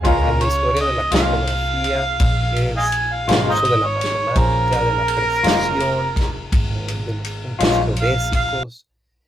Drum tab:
RD |xxxxxxxxxxxx|xxxxxxxxxxxx|
SD |---o-----o-o|---o-o---o--|
BD |o-----o-----|o----oo----o|